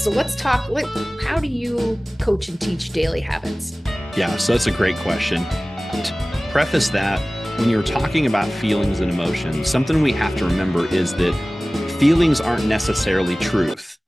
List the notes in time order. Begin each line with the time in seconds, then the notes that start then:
Already playing: C#2 C#5
0.11 B1, snare, closed hi-hat
0.39 C5, snare, closed hi-hat
0.53 A1 C#5, kick, closed hi-hat
0.81 A4, snare, closed hi-hat
0.95 G1, snare, closed hi-hat
1.22 kick, snare, closed hi-hat
1.37 A1, kick, closed hi-hat
1.65 snare, closed hi-hat
1.78 B1, snare, closed hi-hat
2.06 snare, closed hi-hat
2.20 C#2, kick, closed hi-hat
2.46 muted fingered electric bass stroke, snare, closed hi-hat
2.61 B1, snare, closed hi-hat
2.89 snare, closed hi-hat
3.03 C#2, kick, closed hi-hat
3.30 muted fingered electric bass stroke, kick, snare, closed hi-hat
3.44 E2, snare, closed hi-hat
3.72 snare, closed hi-hat
3.85 D2 D3 A3 D#5, kick, closed hi-hat
4.13 D3 A3 D5, muted fingered electric bass stroke, snare, closed hi-hat
4.27 F#2 D3 B3, snare, closed hi-hat
4.54 D3 B3 C5, kick, snare, closed hi-hat
4.67 E2 D3 C4 D5, kick, snare, closed hi-hat
4.96 D3 C4, snare, closed hi-hat
5.09 D2 D3 B3, snare, closed hi-hat
5.36 D3 B3 F#5, snare, closed hi-hat
5.50 F#2 D3 A3 E5, kick, closed hi-hat
5.78 D3 A3 F#5, snare, closed hi-hat
5.91 E2 D3 E5, snare, closed hi-hat
5.95 B3
6.20 D3 B3, kick, snare, closed hi-hat
6.32 D2 D3 C4 D5, kick, closed hi-hat
6.61 D3 C4, snare, closed hi-hat
6.75 B1 D3 B3, snare, closed hi-hat
7.02 D3 B3 C5, snare, closed hi-hat
7.16 A1 A2 E3 C#5, kick, closed hi-hat
7.44 A2 E3 A4, snare, closed hi-hat
7.58 G1 A2 F#3, snare, closed hi-hat
7.86 A2 F#3 C#4 E4 G4 A4, kick, snare, closed hi-hat
7.99 B1 A2 G3, kick, snare, closed hi-hat
8.27 A2 G3, snare, closed hi-hat
8.41 A1 A2 F#3, snare, closed hi-hat
8.69 A2 F#3 C#4 E4 G4 A4, snare, closed hi-hat
8.83 C#2 A2 E3 C#4 E4 A4, kick, snare, closed hi-hat
9.11 A2 E3, snare, closed hi-hat
9.25 B1 A2 F#3, snare, closed hi-hat
9.52 A2 F#3, snare, closed hi-hat
9.66 A1 A2 G3, kick, closed hi-hat
9.93 A2 G3, kick, snare, closed hi-hat
10.07 C#2 A2 F#3 C#4 E4 G4 A4, snare
10.22 snare
10.35 A2 F#3, snare
10.49 E2 B2 D5, kick, closed hi-hat, crash
10.77 E2 B2 B4, snare, closed hi-hat
10.90 E2 F#2 C#3 B3 D4 E4 G#4, snare, closed hi-hat
11.18 E2 C#3 G#4, kick, snare, closed hi-hat
11.32 E2 G#2 D3, kick, snare, closed hi-hat
11.59 E2 D3 B3 D4 E4 G#4, snare, closed hi-hat
11.72 E2 C#3, snare, closed hi-hat
12.00 E2 C#3 G#4, snare, closed hi-hat
12.14 D2 D3 A3 A4, kick, snare, closed hi-hat
12.42 D3 A3, snare, closed hi-hat
12.56 C2 D3 B3, snare, closed hi-hat
12.84 D3 B3 A4, kick, snare, closed hi-hat
12.97 D2 D3 C4 C5, kick, closed hi-hat
13.25 D3 C4 C5, snare, closed hi-hat
13.38 B1 D3 B3, snare, closed hi-hat
13.45 D5
13.66 D3 B3 C#4 E4 G4 A4, snare, closed hi-hat